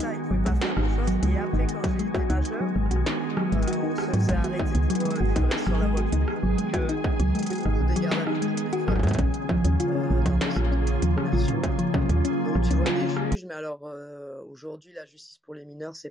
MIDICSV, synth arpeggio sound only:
0, 0, Header, 1, 2, 480
1, 0, Start_track
1, 0, Tempo, 612245
1, 1442, Time_signature, 4, 2, 24, 8
1, 10467, End_track
2, 0, Start_track
2, 0, Title_t, "Synth arpeggio sound"
2, 0, Program_c, 0, 84
2, 2, Note_on_c, 0, 63, 79
2, 116, Note_off_c, 0, 63, 0
2, 242, Note_on_c, 0, 54, 104
2, 356, Note_off_c, 0, 54, 0
2, 362, Note_on_c, 0, 56, 83
2, 421, Note_off_c, 0, 56, 0
2, 482, Note_on_c, 0, 66, 84
2, 581, Note_off_c, 0, 66, 0
2, 602, Note_on_c, 0, 63, 72
2, 716, Note_off_c, 0, 63, 0
2, 842, Note_on_c, 0, 54, 100
2, 956, Note_off_c, 0, 54, 0
2, 961, Note_on_c, 0, 56, 80
2, 1021, Note_off_c, 0, 56, 0
2, 1081, Note_on_c, 0, 66, 78
2, 1181, Note_off_c, 0, 66, 0
2, 1201, Note_on_c, 0, 63, 75
2, 1316, Note_off_c, 0, 63, 0
2, 1441, Note_on_c, 0, 54, 98
2, 1556, Note_off_c, 0, 54, 0
2, 1561, Note_on_c, 0, 56, 78
2, 1621, Note_off_c, 0, 56, 0
2, 1681, Note_on_c, 0, 66, 77
2, 1781, Note_off_c, 0, 66, 0
2, 1802, Note_on_c, 0, 63, 80
2, 1916, Note_off_c, 0, 63, 0
2, 2042, Note_on_c, 0, 54, 92
2, 2156, Note_off_c, 0, 54, 0
2, 2162, Note_on_c, 0, 56, 72
2, 2221, Note_off_c, 0, 56, 0
2, 2282, Note_on_c, 0, 66, 84
2, 2381, Note_off_c, 0, 66, 0
2, 2402, Note_on_c, 0, 63, 78
2, 2516, Note_off_c, 0, 63, 0
2, 2642, Note_on_c, 0, 54, 100
2, 2756, Note_off_c, 0, 54, 0
2, 2762, Note_on_c, 0, 56, 71
2, 2821, Note_off_c, 0, 56, 0
2, 2882, Note_on_c, 0, 66, 84
2, 2981, Note_off_c, 0, 66, 0
2, 3002, Note_on_c, 0, 63, 75
2, 3116, Note_off_c, 0, 63, 0
2, 3242, Note_on_c, 0, 54, 101
2, 3356, Note_off_c, 0, 54, 0
2, 3362, Note_on_c, 0, 56, 80
2, 3421, Note_off_c, 0, 56, 0
2, 3482, Note_on_c, 0, 66, 75
2, 3581, Note_off_c, 0, 66, 0
2, 3602, Note_on_c, 0, 63, 73
2, 3716, Note_off_c, 0, 63, 0
2, 3842, Note_on_c, 0, 54, 103
2, 3956, Note_off_c, 0, 54, 0
2, 3962, Note_on_c, 0, 56, 70
2, 4021, Note_off_c, 0, 56, 0
2, 4082, Note_on_c, 0, 66, 74
2, 4181, Note_off_c, 0, 66, 0
2, 4202, Note_on_c, 0, 63, 80
2, 4316, Note_off_c, 0, 63, 0
2, 4442, Note_on_c, 0, 54, 91
2, 4556, Note_off_c, 0, 54, 0
2, 4562, Note_on_c, 0, 56, 76
2, 4621, Note_off_c, 0, 56, 0
2, 4682, Note_on_c, 0, 66, 74
2, 4781, Note_off_c, 0, 66, 0
2, 4802, Note_on_c, 0, 63, 81
2, 4916, Note_off_c, 0, 63, 0
2, 5042, Note_on_c, 0, 54, 104
2, 5156, Note_off_c, 0, 54, 0
2, 5162, Note_on_c, 0, 56, 75
2, 5221, Note_off_c, 0, 56, 0
2, 5282, Note_on_c, 0, 66, 83
2, 5381, Note_off_c, 0, 66, 0
2, 5402, Note_on_c, 0, 63, 78
2, 5516, Note_off_c, 0, 63, 0
2, 5642, Note_on_c, 0, 54, 102
2, 5756, Note_off_c, 0, 54, 0
2, 5762, Note_on_c, 0, 56, 81
2, 5821, Note_off_c, 0, 56, 0
2, 5882, Note_on_c, 0, 66, 74
2, 5981, Note_off_c, 0, 66, 0
2, 6002, Note_on_c, 0, 63, 76
2, 6116, Note_off_c, 0, 63, 0
2, 6242, Note_on_c, 0, 54, 101
2, 6356, Note_off_c, 0, 54, 0
2, 6362, Note_on_c, 0, 56, 73
2, 6421, Note_off_c, 0, 56, 0
2, 6482, Note_on_c, 0, 63, 76
2, 6542, Note_off_c, 0, 63, 0
2, 6602, Note_on_c, 0, 56, 77
2, 6716, Note_off_c, 0, 56, 0
2, 6842, Note_on_c, 0, 66, 104
2, 6956, Note_off_c, 0, 66, 0
2, 6962, Note_on_c, 0, 54, 73
2, 7061, Note_off_c, 0, 54, 0
2, 7082, Note_on_c, 0, 56, 76
2, 7181, Note_off_c, 0, 56, 0
2, 7202, Note_on_c, 0, 61, 82
2, 7316, Note_off_c, 0, 61, 0
2, 7442, Note_on_c, 0, 53, 106
2, 7556, Note_off_c, 0, 53, 0
2, 7562, Note_on_c, 0, 61, 79
2, 7621, Note_off_c, 0, 61, 0
2, 7682, Note_on_c, 0, 65, 82
2, 7781, Note_off_c, 0, 65, 0
2, 7802, Note_on_c, 0, 61, 73
2, 7916, Note_off_c, 0, 61, 0
2, 8042, Note_on_c, 0, 53, 110
2, 8156, Note_off_c, 0, 53, 0
2, 8162, Note_on_c, 0, 61, 80
2, 8221, Note_off_c, 0, 61, 0
2, 8282, Note_on_c, 0, 65, 74
2, 8381, Note_off_c, 0, 65, 0
2, 8402, Note_on_c, 0, 61, 74
2, 8516, Note_off_c, 0, 61, 0
2, 8641, Note_on_c, 0, 53, 100
2, 8756, Note_off_c, 0, 53, 0
2, 8761, Note_on_c, 0, 61, 74
2, 8821, Note_off_c, 0, 61, 0
2, 8881, Note_on_c, 0, 65, 71
2, 8981, Note_off_c, 0, 65, 0
2, 9001, Note_on_c, 0, 61, 73
2, 9116, Note_off_c, 0, 61, 0
2, 9241, Note_on_c, 0, 53, 103
2, 9356, Note_off_c, 0, 53, 0
2, 9362, Note_on_c, 0, 61, 80
2, 9421, Note_off_c, 0, 61, 0
2, 9482, Note_on_c, 0, 65, 82
2, 9581, Note_off_c, 0, 65, 0
2, 9601, Note_on_c, 0, 61, 80
2, 9716, Note_off_c, 0, 61, 0
2, 9842, Note_on_c, 0, 53, 96
2, 9956, Note_off_c, 0, 53, 0
2, 9962, Note_on_c, 0, 61, 80
2, 10021, Note_off_c, 0, 61, 0
2, 10082, Note_on_c, 0, 65, 84
2, 10181, Note_off_c, 0, 65, 0
2, 10202, Note_on_c, 0, 61, 72
2, 10316, Note_off_c, 0, 61, 0
2, 10442, Note_on_c, 0, 53, 93
2, 10467, Note_off_c, 0, 53, 0
2, 10467, End_track
0, 0, End_of_file